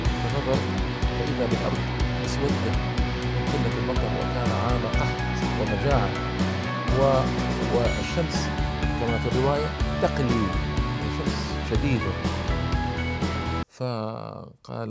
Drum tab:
CC |x---------------|----------------|----------------|----------------|
RD |--x-x-x-x-x-x-x-|x-x-x-x-x-x-x-x-|x-x-x-x-x-x-x-x-|x-x-x-x---------|
HH |----------------|----------------|----------------|----------------|
SD |----o-------o---|----o-------o---|----o-------o---|----o---oooooooo|
BD |o-----o-o-------|o-----o-o-------|o-----o-o-------|o-------o-------|

CC |x---------------|----------------|----------------|
RD |----------------|----------------|----------------|
HH |--o-o-o-o-o-o-o-|o-o-o-o-o-o-o-o-|o-o-o-o-o-o-o-o-|
SD |----o-------o---|----o-------o---|----o-------o---|
BD |o-----o-o-------|o-----o-o-------|o-----o-o-------|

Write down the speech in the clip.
فنظر فإذا بالأرض مسودة من قلة المطر وكان عام قحط ومجاعة. والشمس كما في الرواية تقلي يعني شمس شديدة. فقال